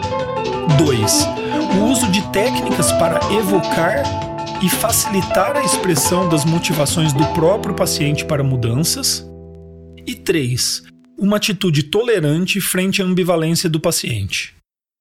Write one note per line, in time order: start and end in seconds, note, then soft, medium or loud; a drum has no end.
0.00 0.17 G1 medium
0.00 0.18 E2 medium
0.00 1.03 B2 medium
0.00 0.36 G3 medium
0.00 0.52 B3 medium
0.00 snare soft
0.00 closed hi-hat soft
0.00 low agogo medium
0.00 shekere medium
0.11 0.19 C5 medium
0.19 0.42 B1 medium
0.19 0.69 E2 medium
0.19 0.28 B4 medium
0.19 kick medium
0.19 closed hi-hat medium
0.28 0.36 C5 medium
0.36 1.20 G3 medium
0.36 0.44 A4 medium
0.36 closed hi-hat soft
0.36 low agogo medium
0.44 0.59 B1 medium
0.44 0.53 F#4 medium
0.44 shekere medium
0.53 1.37 B3 soft
0.53 0.61 G4 medium
0.53 kick medium
0.53 closed hi-hat soft
0.53 low agogo medium
0.69 0.94 E1 loud
0.69 0.86 F#2 medium
0.69 0.78 E4 medium
0.69 snare medium
0.69 closed hi-hat medium
0.79 0.86 F#4 medium
0.86 1.03 G2 medium
0.86 0.95 G4 medium
0.86 closed hi-hat medium
0.86 shekere loud
0.94 1.09 A1 medium
0.94 1.03 G4 medium
0.94 shekere soft
1.02 1.19 A2 medium
1.02 1.11 E4 medium
1.02 closed hi-hat soft
1.02 low agogo medium
1.02 shekere soft
1.12 1.20 D4 medium
1.18 1.35 B1 medium
1.18 1.70 B2 medium
1.18 1.28 E4 medium
1.18 kick medium
1.18 closed hi-hat medium
1.18 low agogo medium
1.18 shekere medium
1.29 muted clean electric guitar stroke medium
1.36 1.53 B3 medium
1.36 1.45 A4 medium
1.36 closed hi-hat soft
1.36 shekere soft
1.45 1.60 B1 medium
1.51 1.87 B3 medium
1.51 1.61 E4 medium
1.51 closed hi-hat soft
1.51 low agogo medium
1.61 1.70 G3 soft
1.61 shekere medium
1.69 1.96 B1 medium
1.69 2.20 F#2 medium
1.69 1.78 B3 medium
1.69 snare medium
1.69 closed hi-hat medium
1.69 low agogo medium
1.79 1.87 D4 medium
1.87 2.03 B3 medium
1.87 1.95 E4 medium
1.87 closed hi-hat soft
1.95 2.10 B2 medium
1.95 2.00 B3 medium
1.95 shekere soft
2.02 2.37 B3 medium
2.02 snare soft
2.02 closed hi-hat soft
2.02 low agogo medium
2.02 shekere medium
2.20 2.43 B1 medium
2.20 2.70 B2 medium
2.20 kick medium
2.20 closed hi-hat medium
2.37 3.04 B3 medium
2.37 closed hi-hat soft
2.37 low agogo medium
2.45 2.68 B1 medium
2.45 shekere medium
2.54 2.87 E4 medium
2.54 kick medium
2.54 closed hi-hat soft
2.54 low agogo medium
2.63 2.70 G4 medium
2.70 2.96 B1 medium
2.70 3.19 F#2 medium
2.70 2.79 B4 medium
2.70 snare medium
2.70 closed hi-hat medium
2.79 2.87 D5 medium
2.87 3.21 E4 medium
2.87 3.11 E5 medium
2.87 closed hi-hat medium
2.87 shekere loud
2.96 3.11 C2 medium
2.96 shekere soft
3.03 3.19 B3 medium
3.03 kick medium
3.03 closed hi-hat soft
3.03 low agogo medium
3.03 shekere soft
3.13 3.20 D5 medium
3.21 3.36 D2 medium
3.21 4.20 D3 medium
3.21 5.20 A3 medium
3.21 3.37 D4 medium
3.21 4.55 F#4 medium
3.21 3.30 C5 medium
3.21 kick medium
3.21 closed hi-hat medium
3.21 low agogo medium
3.21 shekere medium
3.30 3.37 A4 medium
3.38 3.54 D4 medium
3.38 3.46 F#4 medium
3.38 closed hi-hat soft
3.38 shekere soft
3.46 3.68 A1 medium
3.46 3.55 D4 medium
3.54 3.86 D4 medium
3.54 4.55 E4 medium
3.54 closed hi-hat soft
3.54 low agogo medium
3.63 shekere medium
3.70 3.97 C2 medium
3.70 4.21 A2 medium
3.70 snare medium
3.70 closed hi-hat medium
3.70 low agogo medium
3.87 4.04 D4 medium
3.87 closed hi-hat soft
3.97 4.19 F#2 medium
3.97 shekere soft
4.03 4.38 D4 medium
4.03 snare soft
4.03 closed hi-hat soft
4.03 low agogo medium
4.03 shekere medium
4.22 4.44 A1 medium
4.22 5.22 D3 medium
4.22 kick medium
4.22 closed hi-hat soft
4.38 5.04 D4 soft
4.38 closed hi-hat soft
4.38 low agogo medium
4.47 4.61 A1 medium
4.47 shekere medium
4.55 4.89 F#4 medium
4.55 kick medium
4.55 closed hi-hat soft
4.55 low agogo medium
4.72 4.99 D2 loud
4.72 5.20 A2 medium
4.72 snare medium
4.72 closed hi-hat medium
4.89 5.20 F#4 medium
4.89 closed hi-hat soft
4.89 shekere medium
4.97 5.12 A#1 medium
4.97 shekere soft
5.05 5.20 D4 medium
5.05 closed hi-hat soft
5.05 low agogo medium
5.05 shekere soft
5.21 5.37 A1 medium
5.21 5.72 A2 medium
5.21 kick medium
5.21 closed hi-hat medium
5.21 low agogo medium
5.21 shekere medium
5.31 5.38 E5 medium
5.38 6.06 G3 medium
5.38 5.46 D5 medium
5.38 closed hi-hat soft
5.47 5.62 A1 medium
5.47 5.55 B4 medium
5.54 5.88 C4 medium
5.54 5.71 C5 medium
5.54 closed hi-hat soft
5.54 low agogo medium
5.54 shekere soft
5.63 shekere medium
5.71 5.97 A1 medium
5.71 6.22 E2 soft
5.71 5.81 A4 medium
5.71 snare medium
5.71 closed hi-hat medium
5.71 low agogo medium
5.80 5.89 F#4 medium
5.80 shekere soft
5.89 6.55 C4 medium
5.89 5.97 G4 medium
5.89 closed hi-hat soft
5.97 6.12 A2 medium
5.97 6.05 A4 medium
6.05 6.39 G3 medium
6.05 6.13 B4 medium
6.05 snare soft
6.05 closed hi-hat soft
6.05 low agogo medium
6.05 shekere medium
6.14 6.21 C5 medium
6.22 6.45 A1 medium
6.22 6.73 A2 medium
6.22 6.30 C5 medium
6.22 kick medium
6.22 closed hi-hat medium
6.30 6.35 E4 medium
6.30 shekere soft
6.39 7.06 G3 soft
6.39 closed hi-hat soft
6.39 low agogo soft
6.39 shekere soft
6.47 6.70 A1 medium
6.47 shekere medium
6.55 6.89 C4 soft
6.55 kick medium
6.55 closed hi-hat soft
6.55 low agogo medium
6.64 shekere soft
6.72 6.96 A1 medium
6.72 7.22 E2 medium
6.72 snare medium
6.72 closed hi-hat medium
6.72 shekere soft
6.80 shekere soft
6.88 7.21 C4 soft
6.88 closed hi-hat soft
6.88 shekere medium
6.96 7.12 C2 medium
7.05 7.42 G3 medium
7.05 kick medium
7.05 closed hi-hat soft
7.05 low agogo medium
7.05 shekere soft
7.16 10.55 G4 medium
7.20 10.61 E2 medium
7.20 10.73 E2 medium
7.20 7.28 E5 medium
7.20 kick medium
7.20 floor tom medium
7.20 crash medium
7.20 low agogo medium
7.20 shekere medium
7.28 muted clean electric guitar stroke medium
7.33 10.83 E3 medium
7.43 7.71 G3 medium
7.53 7.78 B3 medium
7.63 7.84 F#4 soft
7.72 11.15 G4 medium
7.78 11.21 B4 medium
7.84 11.27 E5 medium